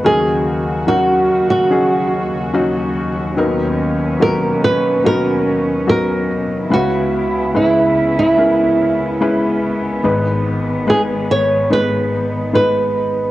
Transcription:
<<
  \new Staff \with { instrumentName = "Nylon-string guitar" } { \time 4/4 \key gis \minor \tempo 4 = 72 gis'4 fis'8. fis'4.~ fis'16 r8 | r4 ais'8 b'8 ais'4 ais'4 | fis'4 e'8. e'4.~ e'16 r8 | r4 gis'8 cis''8 b'4 b'4 | }
  \new Staff \with { instrumentName = "Grand piano" } { \time 4/4 \key gis \minor <fis cis' dis' ais'>4 <fis cis' dis' ais'>4 <fis cis' dis' gis'>4 <fis cis' dis' fis'>4 | <fis b dis' ais'>4 <fis b dis' fis'>4 <fis b dis' fis'>4 <fis b dis' fis'>4 | <gis cis' e' b'>4 <gis cis' e' b'>4 <gis cis' e' ais'>4 <gis cis' e' b'>4 | <gis b dis' b'>4 <gis b dis' b'>4 <gis b dis' b'>4 <gis b dis' b'>4 | }
  \new Staff \with { instrumentName = "Grand piano" } { \clef bass \time 4/4 \key gis \minor <dis, dis>1 | <dis, dis>1 | <cis, cis>1 | <gis,, gis,>1 | }
  \new Staff \with { instrumentName = "String section" } { \clef bass \time 4/4 \key gis \minor << { <cis fis'>1 | <b, cis'>1 | <b e'>1 | dis1 | } \\ { dis,1~ | dis,1 | cis1 | gis,1 | } >> }
>>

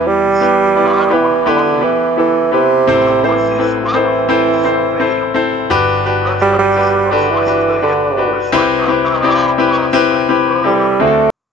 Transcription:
<<
  \new Staff \with { instrumentName = "Grand piano" } { \time 4/4 \key g \major \tempo 4 = 85 <b e' g' b'>8 <b e' g' b'>8 <b e' g' d''>8 <b e' g' b'>8 <b e' g' b'>8 <b e' g' b'>8 <b e' g' a'>8 <b e' g' b'>8 | <c' e' a' c''>8 <c' e' a' c''>8 <c' e' a' b'>8 <c' e' a' c''>8 <c' e' a' c''>8 <c' e' a' c''>8 <c' e' a' c''>8 <c' e' a' c''>8 | <d' fis' g' b'>8 <d' fis' g' b'>8 <d' fis' g' d''>8 <d' fis' g' b'>8 <d' fis' g' b'>8 <d' fis' g' b'>8 <d' fis' g' b'>8 <d' fis' g' b'>8 | <c' e' g' b'>8 <c' e' g' b'>8 <c' e' g' d''>8 <c' e' g' b'>8 <c' e' g' b'>8 <c' e' g' b'>8 <c' e' g' a'>8 <c' d' fis' gis' a'>8 | }
  \new Staff \with { instrumentName = "Grand piano" } { \clef bass \time 4/4 \key g \major <e, e>2.~ <e, e>8 r8 | <a,, a,>1 | <g,, g,>1 | <c, c>2.~ <c, c>8 <d, d>8 | }
  \new Staff \with { instrumentName = "Bassoon" } { \clef bass \time 4/4 \key g \major g4. e8 d8 e8 e8 c8~ | c8 e8 r8 e2 r8 | r4 g16 g8. d16 e8. d8. r16 | r2. g8 a8 | }
>>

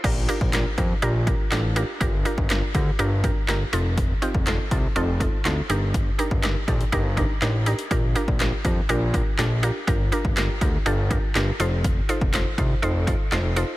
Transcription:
<<
  \new Staff \with { instrumentName = "Synth pluck" } { \time 4/4 \key bes \major \tempo 4 = 122 <d' f' g' bes'>8 <d' f' g' bes'>8 <d' f' g' bes'>8 <d' f' g' bes'>8 <d' f' g' bes'>8 <d' f' g' bes'>8 <d' f' g' a'>8 <d' f' g' bes'>8 | <d' f' g' bes'>8 <d' f' g' bes'>8 <d' f' g' bes'>8 <d' f' g' bes'>8 <d' f' g' bes'>8 <d' f' g' bes'>8 <d' f' g' bes'>8 <c' ees' f' a'>8~ | <c' ees' f' a'>8 <c' ees' f' g'>8 <c' ees' f' a'>8 <c' ees' f' a'>8 <c' ees' f' a'>8 <c' ees' f' a'>8 <c' ees' f' a'>8 <d' ees' g' bes'>8~ | <d' ees' g' bes'>8 <d' ees' g' bes'>8 <d' ees' g' bes'>8 <d' ees' g' a'>8 <d' ees' g' bes'>8 <d' ees' g' bes'>8 <d' ees' g' bes'>8 <d' ees' g' bes'>8 |
<d' f' g' bes'>8 <d' f' g' bes'>8 <d' f' g' bes'>8 <d' f' g' bes'>8 <d' f' g' bes'>8 <d' f' g' bes'>8 <d' f' g' a'>8 <d' f' g' bes'>8 | <d' f' g' bes'>8 <d' f' g' bes'>8 <d' f' g' bes'>8 <d' f' g' bes'>8 <d' f' g' a'>8 <d' f' g' bes'>8 <d' f' g' bes'>8 <ees' f' a' c''>8~ | <ees' f' a' c''>8 <ees' f' a' c''>8 <ees' f' a' c''>8 <ees' f' a' c''>8 <ees' f' a' c''>8 <ees' f' a' c''>8 <ees' f' a' c''>8 <ees' f' a' c''>8 | }
  \new Staff \with { instrumentName = "Analog synth bass" } { \clef bass \time 4/4 \key bes \major bes,,8. bes,,8. f,8 bes,,4 a,,4 | g,,8. g,,8. d,8 g,,4 g,,8 f,,8~ | f,,8. f,,8. c,8 f,,4 d,8 g,,8~ | g,,8. g,,8. bes,,8 g,,4 a,,4 |
bes,,8. bes,,8. f,8 bes,,4 bes,,4 | g,,8. g,,8. d,8 g,,4 g,,8 f,,8~ | f,,8. f,,8. c,8 f,,4 f,,4 | }
  \new DrumStaff \with { instrumentName = "Drums" } \drummode { \time 4/4 <cymc hh bd>8 hh16 bd16 <hc hh sn>8 <hh bd>8 hh8 <hh bd>8 <hc hh sn>8 hh8 | <hh bd>8 hh16 bd16 <hc hh sn>8 <hh bd>8 hh8 <hh bd>8 <hc hh sn>8 hh8 | <hh bd>8 hh16 bd16 <hc hh sn>8 <hh bd>8 hh8 <hh bd>8 <hc hh sn>8 hh8 | <hh bd>8 hh16 bd16 <hc hh sn>8 <hh bd>16 hh16 <hh bd>8 <hh bd>8 <hc hh sn>8 hh16 hh16 |
<hh bd>8 hh16 bd16 <hc hh sn>8 <hh bd>8 hh8 <hh bd>8 <hc hh sn>8 hh8 | <hh bd>8 hh16 bd16 <hc hh sn>8 <hh bd>8 hh8 <hh bd>8 <hc hh sn>8 hh8 | <hh bd>8 hh16 bd16 <hc hh sn>8 <hh bd>8 hh8 <hh bd>8 <hc hh sn>8 hh8 | }
>>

